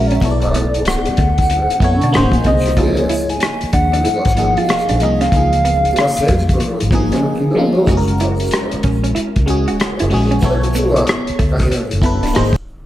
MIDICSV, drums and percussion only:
0, 0, Header, 1, 2, 480
1, 0, Start_track
1, 0, Tempo, 638298
1, 163, Time_signature, 4, 2, 24, 8
1, 9447, End_track
2, 0, Start_track
2, 0, Title_t, "Drums"
2, 80, Note_on_c, 9, 42, 43
2, 155, Note_off_c, 9, 42, 0
2, 162, Note_on_c, 9, 36, 88
2, 165, Note_on_c, 9, 42, 73
2, 237, Note_off_c, 9, 36, 0
2, 240, Note_off_c, 9, 42, 0
2, 312, Note_on_c, 9, 42, 39
2, 388, Note_off_c, 9, 42, 0
2, 409, Note_on_c, 9, 42, 59
2, 484, Note_off_c, 9, 42, 0
2, 558, Note_on_c, 9, 42, 41
2, 633, Note_off_c, 9, 42, 0
2, 641, Note_on_c, 9, 42, 80
2, 660, Note_on_c, 9, 37, 110
2, 716, Note_off_c, 9, 42, 0
2, 735, Note_off_c, 9, 37, 0
2, 792, Note_on_c, 9, 42, 41
2, 867, Note_off_c, 9, 42, 0
2, 880, Note_on_c, 9, 42, 65
2, 888, Note_on_c, 9, 36, 76
2, 955, Note_off_c, 9, 42, 0
2, 963, Note_off_c, 9, 36, 0
2, 1036, Note_on_c, 9, 42, 45
2, 1042, Note_on_c, 9, 36, 77
2, 1112, Note_off_c, 9, 42, 0
2, 1117, Note_off_c, 9, 36, 0
2, 1126, Note_on_c, 9, 42, 71
2, 1201, Note_off_c, 9, 42, 0
2, 1281, Note_on_c, 9, 42, 47
2, 1356, Note_off_c, 9, 42, 0
2, 1356, Note_on_c, 9, 36, 93
2, 1366, Note_on_c, 9, 42, 61
2, 1432, Note_off_c, 9, 36, 0
2, 1441, Note_off_c, 9, 42, 0
2, 1515, Note_on_c, 9, 42, 41
2, 1590, Note_off_c, 9, 42, 0
2, 1607, Note_on_c, 9, 42, 62
2, 1617, Note_on_c, 9, 37, 102
2, 1682, Note_off_c, 9, 42, 0
2, 1693, Note_off_c, 9, 37, 0
2, 1742, Note_on_c, 9, 36, 97
2, 1753, Note_on_c, 9, 42, 54
2, 1818, Note_off_c, 9, 36, 0
2, 1828, Note_off_c, 9, 42, 0
2, 1837, Note_on_c, 9, 42, 47
2, 1841, Note_on_c, 9, 36, 71
2, 1912, Note_off_c, 9, 42, 0
2, 1916, Note_off_c, 9, 36, 0
2, 1996, Note_on_c, 9, 42, 42
2, 2009, Note_on_c, 9, 37, 33
2, 2071, Note_off_c, 9, 42, 0
2, 2081, Note_on_c, 9, 36, 89
2, 2081, Note_on_c, 9, 42, 73
2, 2084, Note_off_c, 9, 37, 0
2, 2156, Note_off_c, 9, 36, 0
2, 2156, Note_off_c, 9, 42, 0
2, 2232, Note_on_c, 9, 42, 36
2, 2307, Note_off_c, 9, 42, 0
2, 2326, Note_on_c, 9, 42, 61
2, 2402, Note_off_c, 9, 42, 0
2, 2477, Note_on_c, 9, 42, 40
2, 2552, Note_off_c, 9, 42, 0
2, 2560, Note_on_c, 9, 42, 74
2, 2578, Note_on_c, 9, 37, 105
2, 2635, Note_off_c, 9, 42, 0
2, 2654, Note_off_c, 9, 37, 0
2, 2714, Note_on_c, 9, 42, 40
2, 2789, Note_off_c, 9, 42, 0
2, 2804, Note_on_c, 9, 42, 66
2, 2808, Note_on_c, 9, 36, 75
2, 2879, Note_off_c, 9, 42, 0
2, 2883, Note_off_c, 9, 36, 0
2, 2959, Note_on_c, 9, 42, 46
2, 3035, Note_off_c, 9, 42, 0
2, 3045, Note_on_c, 9, 42, 70
2, 3120, Note_off_c, 9, 42, 0
2, 3194, Note_on_c, 9, 42, 51
2, 3200, Note_on_c, 9, 36, 87
2, 3270, Note_off_c, 9, 42, 0
2, 3275, Note_off_c, 9, 36, 0
2, 3284, Note_on_c, 9, 42, 62
2, 3359, Note_off_c, 9, 42, 0
2, 3435, Note_on_c, 9, 42, 41
2, 3510, Note_off_c, 9, 42, 0
2, 3525, Note_on_c, 9, 42, 69
2, 3535, Note_on_c, 9, 37, 109
2, 3600, Note_off_c, 9, 42, 0
2, 3610, Note_off_c, 9, 37, 0
2, 3675, Note_on_c, 9, 42, 55
2, 3750, Note_off_c, 9, 42, 0
2, 3760, Note_on_c, 9, 42, 47
2, 3835, Note_off_c, 9, 42, 0
2, 3918, Note_on_c, 9, 42, 41
2, 3930, Note_on_c, 9, 37, 32
2, 3993, Note_off_c, 9, 42, 0
2, 4001, Note_on_c, 9, 36, 94
2, 4004, Note_on_c, 9, 42, 68
2, 4006, Note_off_c, 9, 37, 0
2, 4076, Note_off_c, 9, 36, 0
2, 4079, Note_off_c, 9, 42, 0
2, 4157, Note_on_c, 9, 42, 43
2, 4232, Note_off_c, 9, 42, 0
2, 4250, Note_on_c, 9, 42, 53
2, 4325, Note_off_c, 9, 42, 0
2, 4399, Note_on_c, 9, 42, 38
2, 4474, Note_off_c, 9, 42, 0
2, 4482, Note_on_c, 9, 42, 71
2, 4501, Note_on_c, 9, 37, 99
2, 4557, Note_off_c, 9, 42, 0
2, 4576, Note_off_c, 9, 37, 0
2, 4637, Note_on_c, 9, 42, 44
2, 4712, Note_off_c, 9, 42, 0
2, 4723, Note_on_c, 9, 42, 60
2, 4727, Note_on_c, 9, 36, 75
2, 4799, Note_off_c, 9, 42, 0
2, 4803, Note_off_c, 9, 36, 0
2, 4880, Note_on_c, 9, 42, 52
2, 4882, Note_on_c, 9, 36, 79
2, 4956, Note_off_c, 9, 42, 0
2, 4957, Note_off_c, 9, 36, 0
2, 4963, Note_on_c, 9, 42, 69
2, 5038, Note_off_c, 9, 42, 0
2, 5116, Note_on_c, 9, 42, 54
2, 5192, Note_off_c, 9, 42, 0
2, 5195, Note_on_c, 9, 36, 81
2, 5204, Note_on_c, 9, 42, 58
2, 5270, Note_off_c, 9, 36, 0
2, 5279, Note_off_c, 9, 42, 0
2, 5353, Note_on_c, 9, 42, 40
2, 5373, Note_on_c, 9, 37, 30
2, 5428, Note_off_c, 9, 42, 0
2, 5449, Note_off_c, 9, 37, 0
2, 5920, Note_on_c, 9, 36, 88
2, 5923, Note_on_c, 9, 42, 62
2, 5995, Note_off_c, 9, 36, 0
2, 5998, Note_off_c, 9, 42, 0
2, 6073, Note_on_c, 9, 42, 40
2, 6148, Note_off_c, 9, 42, 0
2, 6166, Note_on_c, 9, 42, 56
2, 6242, Note_off_c, 9, 42, 0
2, 6315, Note_on_c, 9, 42, 40
2, 6391, Note_off_c, 9, 42, 0
2, 6400, Note_on_c, 9, 42, 76
2, 6419, Note_on_c, 9, 37, 109
2, 6475, Note_off_c, 9, 42, 0
2, 6494, Note_off_c, 9, 37, 0
2, 6552, Note_on_c, 9, 42, 40
2, 6628, Note_off_c, 9, 42, 0
2, 6641, Note_on_c, 9, 42, 61
2, 6647, Note_on_c, 9, 36, 82
2, 6716, Note_off_c, 9, 42, 0
2, 6723, Note_off_c, 9, 36, 0
2, 6798, Note_on_c, 9, 42, 50
2, 6873, Note_off_c, 9, 42, 0
2, 6888, Note_on_c, 9, 42, 68
2, 6963, Note_off_c, 9, 42, 0
2, 7038, Note_on_c, 9, 42, 51
2, 7042, Note_on_c, 9, 36, 90
2, 7113, Note_off_c, 9, 42, 0
2, 7117, Note_off_c, 9, 36, 0
2, 7126, Note_on_c, 9, 42, 66
2, 7202, Note_off_c, 9, 42, 0
2, 7277, Note_on_c, 9, 42, 42
2, 7352, Note_off_c, 9, 42, 0
2, 7367, Note_on_c, 9, 42, 73
2, 7378, Note_on_c, 9, 37, 105
2, 7443, Note_off_c, 9, 42, 0
2, 7453, Note_off_c, 9, 37, 0
2, 7514, Note_on_c, 9, 42, 51
2, 7589, Note_off_c, 9, 42, 0
2, 7598, Note_on_c, 9, 46, 36
2, 7673, Note_off_c, 9, 46, 0
2, 7758, Note_on_c, 9, 42, 45
2, 7833, Note_off_c, 9, 42, 0
2, 7840, Note_on_c, 9, 42, 61
2, 7841, Note_on_c, 9, 36, 94
2, 7915, Note_off_c, 9, 42, 0
2, 7916, Note_off_c, 9, 36, 0
2, 7997, Note_on_c, 9, 42, 43
2, 8072, Note_off_c, 9, 42, 0
2, 8090, Note_on_c, 9, 42, 62
2, 8165, Note_off_c, 9, 42, 0
2, 8243, Note_on_c, 9, 42, 46
2, 8318, Note_off_c, 9, 42, 0
2, 8323, Note_on_c, 9, 42, 71
2, 8342, Note_on_c, 9, 37, 111
2, 8398, Note_off_c, 9, 42, 0
2, 8417, Note_off_c, 9, 37, 0
2, 8477, Note_on_c, 9, 42, 44
2, 8552, Note_off_c, 9, 42, 0
2, 8566, Note_on_c, 9, 42, 60
2, 8569, Note_on_c, 9, 36, 87
2, 8641, Note_off_c, 9, 42, 0
2, 8644, Note_off_c, 9, 36, 0
2, 8719, Note_on_c, 9, 42, 46
2, 8722, Note_on_c, 9, 36, 75
2, 8794, Note_off_c, 9, 42, 0
2, 8797, Note_off_c, 9, 36, 0
2, 8809, Note_on_c, 9, 42, 67
2, 8884, Note_off_c, 9, 42, 0
2, 8956, Note_on_c, 9, 42, 50
2, 9032, Note_off_c, 9, 42, 0
2, 9036, Note_on_c, 9, 36, 89
2, 9045, Note_on_c, 9, 42, 65
2, 9111, Note_off_c, 9, 36, 0
2, 9120, Note_off_c, 9, 42, 0
2, 9196, Note_on_c, 9, 42, 42
2, 9216, Note_on_c, 9, 37, 32
2, 9271, Note_off_c, 9, 42, 0
2, 9286, Note_on_c, 9, 42, 68
2, 9292, Note_off_c, 9, 37, 0
2, 9297, Note_on_c, 9, 37, 103
2, 9362, Note_off_c, 9, 42, 0
2, 9372, Note_off_c, 9, 37, 0
2, 9422, Note_on_c, 9, 36, 103
2, 9447, Note_off_c, 9, 36, 0
2, 9447, End_track
0, 0, End_of_file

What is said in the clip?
comparado com outros emergentes, né? E a gente vê, assim, anedoticamente, né? Que tem uma série de programas do governo que não dão os resultados esperados. Então, a gente vai continuar carregando recursos